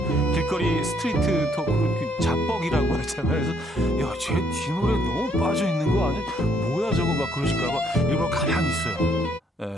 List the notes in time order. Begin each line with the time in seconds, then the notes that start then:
Already playing: C5
0.03 C#2
0.09 D2 D3 F3 A3 D4 A4 B4
0.61 A1 A2 F3 A3 D4 A4 B4
1.14 D2 D3 F3 A3 D4 A4 D5
1.66 A1 A2 F3 A3 D4 A4 C5
2.18 E2 E3 G#3 B3 G#4 B4
2.71 B1 B2 E3 G#3 B3 G#4
3.23 E2 E3 G#3 B3 G#4
3.76 B1 B2 E3 G#3 B3 G#4 C5
4.21 C5
4.28 E2 E3 A3 B3 A4 B4
4.81 B1 B2 E3 A3 B3 A4 B4
5.33 E2 E3 A3 B3 A4 D5
5.85 B1 B2 E3 A3 B3 A4 B4
6.38 A1 A2 E3 A3 C4 A4 C5
6.91 E1 E2 E3 A3 C4 A4 E5
7.43 A1 A2 E3 A3 C4 A4 E5
7.68 F5
7.94 E1 E2 E3 A3 C4 A4 D5
8.21 D2
8.28 C#2
8.34 D2
8.41 D#2
8.47 E2 E3 A3 C4 A4 E5
8.98 E2 E3 A3 C4 A4 C5
9.25 B4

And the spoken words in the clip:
길거리 street talk로 그 자뻑이라고 하잖아요. 그래서 야, 쟤, 지 노래 너무 빠져 있는 거 아니야? 뭐야 저거 막 그러실까봐 일부러 가만히 있어요. 예,